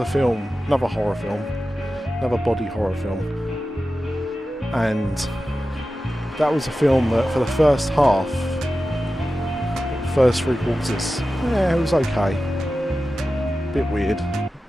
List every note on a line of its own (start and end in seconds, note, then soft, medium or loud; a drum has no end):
0.04 0.30 F#1 medium
0.04 0.34 F#3 medium
0.04 0.34 A3 medium
0.04 0.33 C#4 medium
0.04 0.32 G#4 medium
0.04 0.60 F#5 loud
0.33 0.62 A3 soft
0.33 0.63 C#4 soft
0.33 0.62 G#4 soft
0.50 0.84 F#1 medium
0.61 0.91 F#3 soft
0.61 0.92 A3 medium
0.61 0.91 C#4 medium
0.61 0.89 G#4 medium
0.90 1.26 A1 medium
0.90 1.18 A3 soft
0.90 1.19 C#4 soft
0.90 1.19 G#4 soft
0.90 1.19 D#5 medium
1.19 1.48 F#3 medium
1.19 1.48 A3 medium
1.19 1.48 C#4 medium
1.19 1.46 G#4 medium
1.19 2.06 C#5 loud
1.47 1.95 F#1 medium
1.47 1.75 A3 soft
1.47 1.77 C#4 soft
1.47 1.76 G#4 soft
1.76 2.05 F#3 soft
1.76 2.05 A3 medium
1.76 2.05 C#4 medium
1.76 2.03 G#4 medium
2.04 2.29 F#1 medium
2.04 2.33 A3 soft
2.04 2.32 C#4 soft
2.04 2.33 G#4 soft
2.04 2.77 F5 loud
2.33 2.57 F1 medium
2.33 2.62 F3 medium
2.33 2.62 C#4 medium
2.33 2.62 D#4 medium
2.33 2.60 A4 medium
2.61 2.90 C#4 soft
2.61 2.91 D#4 soft
2.61 2.90 A4 medium
2.75 3.11 F1 medium
2.75 3.20 C#5 loud
2.90 3.19 F3 medium
2.90 3.20 C#4 medium
2.90 3.19 D#4 medium
2.90 3.17 A4 medium
3.18 3.54 A1 medium
3.18 3.47 C#4 soft
3.18 3.47 D#4 soft
3.18 3.47 A4 soft
3.18 3.77 A4 loud
3.46 3.76 F3 medium
3.46 3.76 C#4 medium
3.46 3.76 D#4 medium
3.46 3.74 A4 medium
3.75 4.22 F1 medium
3.75 4.03 C#4 soft
3.75 4.04 D#4 soft
3.75 4.05 G#4 medium
3.75 4.04 A4 soft
4.03 4.33 F3 medium
4.03 4.33 C#4 medium
4.03 4.32 D#4 medium
4.03 4.48 A4 medium
4.03 4.31 A4 medium
4.32 4.60 C#4 soft
4.32 4.61 D#4 soft
4.32 4.61 A4 medium
4.46 4.62 B4 medium
4.60 4.85 A#1 medium
4.60 4.90 A#3 medium
4.60 4.90 C#4 medium
4.60 4.90 G#4 medium
4.60 4.88 C5 medium
4.60 6.32 C#5 medium
4.90 5.17 C#4 soft
4.90 5.18 G#4 soft
4.90 5.19 C5 soft
5.04 5.39 A#1 medium
5.17 5.47 A#3 medium
5.17 5.47 C#4 medium
5.17 5.47 G#4 medium
5.17 5.45 C5 medium
5.46 5.82 C#2 medium
5.46 5.74 C#4 soft
5.46 5.75 G#4 soft
5.46 5.75 C5 medium
5.75 6.04 A#3 medium
5.75 6.04 C#4 medium
5.75 6.04 G#4 medium
5.75 6.02 C5 medium
6.04 6.28 A#1 medium
6.04 6.32 C#4 soft
6.04 6.33 G#4 medium
6.04 6.33 C5 medium
6.32 6.61 A#3 medium
6.32 6.62 C#4 medium
6.32 6.61 G#4 medium
6.32 6.59 C5 medium
6.60 6.89 C#4 soft
6.60 6.90 G#4 soft
6.60 6.89 C5 medium
6.89 7.36 F1 loud
6.89 14.48 D#3 medium
6.89 7.18 F3 medium
6.89 11.43 A3 medium
6.89 7.18 C4 medium
6.89 7.18 D#4 medium
6.89 14.48 F4 medium
6.89 7.16 A4 medium
7.17 7.46 C4 soft
7.17 7.46 D#4 soft
7.17 7.46 A4 medium
7.17 7.49 C5 medium
7.46 7.70 C2 medium
7.46 7.75 F3 medium
7.46 7.76 C4 medium
7.46 7.75 D#4 medium
7.46 7.73 A4 medium
7.46 7.75 D#5 medium
7.46 clap medium
7.74 8.11 A1 medium
7.74 8.03 C4 soft
7.74 8.05 D#4 soft
7.74 8.04 A4 soft
7.74 8.06 C#5 loud
8.03 8.32 F3 medium
8.03 8.33 C4 medium
8.03 8.33 D#4 medium
8.03 8.31 A4 medium
8.03 8.62 C5 loud
8.03 clap medium
8.32 8.56 F1 medium
8.32 8.60 C4 soft
8.32 8.61 D#4 soft
8.32 8.61 A4 soft
8.61 8.84 F1 medium
8.61 8.90 F3 medium
8.61 8.90 C4 medium
8.61 8.91 D#4 medium
8.61 8.89 A4 loud
8.61 9.20 D#5 loud
8.61 clap medium
8.90 9.13 A1 medium
8.90 9.17 C4 soft
8.90 9.18 D#4 soft
8.90 9.18 A4 medium
9.17 9.53 F1 loud
9.17 9.47 F3 medium
9.17 9.47 C4 medium
9.17 9.47 D#4 medium
9.17 9.45 A4 medium
9.17 10.90 F5 loud
9.46 9.75 C4 soft
9.46 9.76 D#4 soft
9.46 9.75 A4 medium
9.62 9.76 A1 medium
9.75 9.99 C2 loud
9.75 10.04 F3 medium
9.75 10.05 C4 medium
9.75 10.04 D#4 medium
9.75 10.02 A4 medium
9.75 clap medium
10.03 10.50 F1 medium
10.03 10.32 C4 soft
10.03 10.33 D#4 medium
10.03 10.32 A4 medium
10.32 10.61 F3 medium
10.32 10.62 C4 medium
10.32 10.61 D#4 medium
10.32 10.59 A4 medium
10.32 clap medium
10.60 11.07 A1 medium
10.60 10.88 C4 medium
10.60 10.89 D#4 medium
10.60 10.89 A4 medium
10.89 11.18 F3 medium
10.89 11.18 C4 loud
10.89 11.19 D#4 loud
10.89 11.16 A4 loud
10.89 clap medium
11.18 11.41 C2 medium
11.18 11.46 C4 medium
11.18 11.47 D#4 medium
11.18 11.47 A4 medium
11.46 11.92 C#2 loud
11.46 11.75 C#3 medium
11.46 11.76 F3 medium
11.46 14.48 C4 medium
11.46 11.75 C4 medium
11.46 11.73 D#4 medium
11.74 12.03 F3 soft
11.74 12.04 C4 soft
11.74 12.03 D#4 medium
11.74 12.02 C#5 medium
12.03 12.27 G#1 medium
12.03 12.32 C#3 medium
12.03 12.33 F3 medium
12.03 12.32 C4 medium
12.03 12.31 D#4 medium
12.03 12.35 D#5 medium
12.03 clap medium
12.32 12.66 F1 loud
12.32 12.61 F3 soft
12.32 12.62 C4 soft
12.32 12.61 D#4 medium
12.32 12.64 C#5 loud
12.60 12.90 C#3 medium
12.60 12.90 F3 medium
12.60 12.89 C4 medium
12.60 12.87 D#4 medium
12.60 13.21 C5 loud
12.60 clap medium
12.88 13.13 C#2 loud
12.88 13.17 F3 soft
12.88 13.18 C4 medium
12.88 13.18 D#4 medium
13.17 13.48 C#2 medium
13.17 13.47 C#3 medium
13.17 13.47 F3 medium
13.17 13.46 C4 medium
13.17 13.45 D#4 loud
13.17 13.79 D#5 loud
13.17 clap medium
13.46 13.70 D#2 medium
13.46 13.74 F3 medium
13.46 13.74 C4 soft
13.46 13.75 D#4 medium
13.74 14.11 C#2 loud
13.74 14.04 C#3 medium
13.74 14.04 F3 medium
13.74 14.04 C4 medium
13.74 14.02 D#4 medium
13.74 14.48 F5 loud
14.03 14.31 F3 soft
14.03 14.32 C4 soft
14.03 14.32 D#4 medium
14.20 14.31 F2 medium
14.31 14.48 G#2 medium
14.31 14.48 C#3 medium
14.31 14.48 F3 medium
14.31 14.48 C4 medium
14.31 14.48 D#4 medium
14.31 clap medium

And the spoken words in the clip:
a film, another horror film, another body horror film, and that was a film that for the first half, first three quarters, yeah, it was okay. Bit weird. It